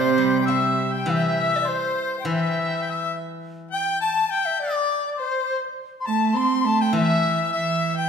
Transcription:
Already playing: cello C3, guzheng C3, dizi C5, harmonica C5
0.18 guzheng G3
0.41 dizi G5
0.46 guzheng C4, harmonica E5, dizi E5
0.93 harmonica G5, dizi G5
1.06 guzheng E3, harmonica E5
1.11 dizi E5
1.16 harmonica G5
1.24 harmonica E5
1.32 harmonica G5
1.40 harmonica E5
1.56 dizi D5 E5
1.61 dizi D5
1.66 harmonica C5, dizi C5
2.20 dizi G5
2.25 guzheng E3, harmonica E5, dizi E5
2.34 harmonica G5
2.43 harmonica E5
2.50 harmonica G5
2.60 harmonica E5
2.68 harmonica G5
2.76 harmonica E5
2.82 harmonica G5
2.91 harmonica E5
3.71 harmonica G5, dizi G5
4.01 harmonica A5, dizi A5
4.30 dizi G5, harmonica G5
4.45 dizi E5
4.60 dizi D5, harmonica D5
5.12 harmonica D5
5.18 harmonica C5, dizi C5
6.00 dizi C6
6.06 cello A3, harmonica A5, dizi A5
6.34 cello C4, harmonica C6, dizi C6
6.65 cello A3, dizi A5
6.81 harmonica G5, dizi G5
6.93 guzheng E3, cello E3, harmonica E5, dizi E5
7.53 cello E3, harmonica E5, dizi E5
7.96 harmonica G5, dizi G5

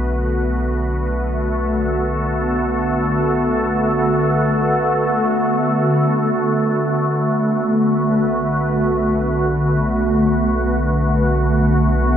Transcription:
Already playing: analog synth bass B1, ambient pad D3 A3 B3 F#4 B4, synth drone B3 F#4
0.99 ambient pad A4
6.23 analog synth bass B1, synth drone B3 F#4
7.37 ambient pad B4

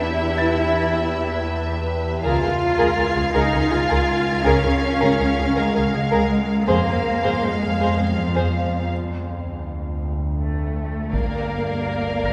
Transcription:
Already playing: double bass section E2, synth drone E2, violin section G4 B4 E5
0.02 cello section E4
0.38 grand piano A6
2.23 synth drone C#2, double bass section C#2, cello section F4, violin section G#4 A#4 F5 F6 C7
2.42 double bass section C#2, violin section G#4 A#4
2.77 double bass section C#2, violin section G#4 A#4
2.97 double bass section C#2, violin section G#4 A#4 G#6
3.16 double bass section C#2, violin section G#4
3.34 double bass section C#2, cello section D#4, violin section G#4 A#4
3.53 double bass section C#2, violin section G#4 A#4
3.70 double bass section C#2, cello section F4, violin section G#4
3.89 double bass section C#2, violin section G#4 A#4
4.44 double bass section C#2, cello section C#4, violin section G#4 A#4
4.63 double bass section C#2, violin section G#4 A#4
5.00 double bass section C#2, violin section G#4 A#4
5.19 double bass section C#2, violin section G#4 A#4
5.38 double bass section C#2, violin section G#4
5.56 double bass section C#2, cello section G#3, violin section G#4 A#4
5.75 double bass section C#2, violin section G#4 A#4
5.93 double bass section C#2, cello section G#3, violin section G#4
6.11 double bass section C#2, violin section G#4 A#4
6.67 double bass section F2, synth drone F2, cello section A#3, violin section G#4 C5 F5
6.86 double bass section F2, violin section G#4 C5
7.23 double bass section F2, violin section G#4 C5
7.42 double bass section F2, cello section G#3, violin section G#4 C5
7.61 double bass section F2, violin section G#4
7.79 double bass section F2, violin section G#4 C5
7.97 double bass section F2, violin section G#4 C5
8.16 double bass section F2, cello section F3, violin section G#4
8.35 double bass section F2, violin section G#4 C5
8.90 synth drone D2
10.38 cello section A3
11.12 synth drone G1, double bass section G1, cello section A#3, viola section A#4, violin section D5 F5 D6, taiko
11.85 violin section F6
12.24 grand piano A#6, taiko

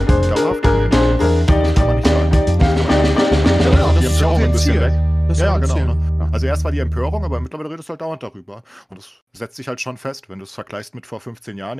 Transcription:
0.07 picked electric bass F1, upright piano D4 G#4 C5, kick, closed hi-hat
0.23 closed hi-hat
0.34 upright piano D4 G#4 A#4, closed hi-hat
0.51 muted picked electric bass stroke
0.63 picked electric bass G#1, upright piano D4 G#4 A#4, kick, snare, closed hi-hat
0.91 picked electric bass A#1, upright piano D4 G#4 C5, snare, closed hi-hat
1.19 picked electric bass E2, upright piano D4 G#4 A#4, open hi-hat
1.48 picked electric bass D#2, upright piano D#4 G4 D5, kick, closed hi-hat
1.64 snare
1.76 picked electric bass A#1, upright piano D#4 G4 D5, kick, closed hi-hat
2.03 picked electric bass D#2, upright piano D#4 G4 D5, snare, closed hi-hat
2.31 upright piano D#4 G4 D5, kick, closed hi-hat
2.47 picked electric bass F2, closed hi-hat
2.60 picked electric bass D#2, upright piano D#4 G4 F5, kick, snare
2.76 snare
2.88 picked electric bass D2, upright piano D#4 G4 D5, snare
3.04 snare
3.14 upright piano D#4 G4 D5, snare
3.31 picked electric bass D2, snare
3.43 picked electric bass F2, upright piano D#4 G4 D5, snare
3.60 picked electric bass E2, snare
3.67 upright piano D#4 G4
3.73 picked electric bass D#2, upright piano D5, kick, floor tom, open hi-hat

